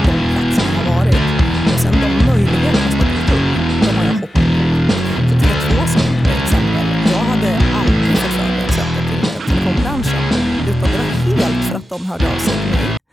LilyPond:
<<
  \new Staff \with { instrumentName = "Distorted electric guitar" } { \clef bass \time 4/4 \key e \major \tempo 4 = 111 <e, b, e>4 <fis, cis fis>8 <e, b,>8 <d a d'>8 <e, b, e>8 <e, b,>8 <cis gis cis'>8 | <e, b,>8 <e, b, e>8 <cis gis cis'>8 <e, b, e>8 <fis, cis fis>8 <e, b, e>8 <a, e a>8 r8 | <e, b, e>4 <fis, cis fis>8 <e, b,>8 <d a d'>8 <e, b, e>8 <e, b,>8 <cis gis cis'>8 | <a, e a>2 <b, fis b>8 <a, e a>8 <b, fis b>4 |
<e, b, e>4 r8 <fis, cis fis>8 <e, b,>8 <cis gis cis'>8 <e, b, e>8 <e, b,>8 | <gis, dis gis>8 <e, b,>8 <b, fis b>8 r4 <e, b, e>8 <gis, dis gis>8 <a, e a>8 | }
  \new Staff \with { instrumentName = "Fingered electric bass" } { \clef bass \time 4/4 \key e \major e,,4 fis,,8 e,,8 d,8 e,,8 e,,8 cis,8 | e,,8 e,,8 cis,8 e,,8 fis,,8 e,,8 a,,8 r8 | e,,4 fis,,8 e,,8 d,8 e,,8 e,,8 cis,8 | a,,2 b,,8 a,,8 b,,4 |
e,,4 r8 fis,,8 e,,8 cis,8 e,,8 e,,8 | gis,,8 e,,8 b,,8 r4 e,,8 gis,,8 a,,8 | }
  \new DrumStaff \with { instrumentName = "Drums" } \drummode { \time 4/4 <cymc bd>4 <cymc sn>4 <cymc bd>8 bd16 sn16 <cymc sn>8 bd8 | <cymc bd>4 <cymc sn>8 bd16 sn16 <cymc bd>8. sn16 <cymc sn>4 | <cymc bd>4 <cymc sn>4 <cymc bd>8 bd8 <cymc sn>8 bd8 | <cymc bd>4 <cymc sn>4 <cymc bd>8 bd16 sn16 <cymc sn>4 |
<cymc bd>4 <hho sn>8 bd8 <hho bd>4 <hho sn>4 | <hho bd>8 sn8 <hho sn>4 hho8 bd8 <hho sn>8 bd8 | }
>>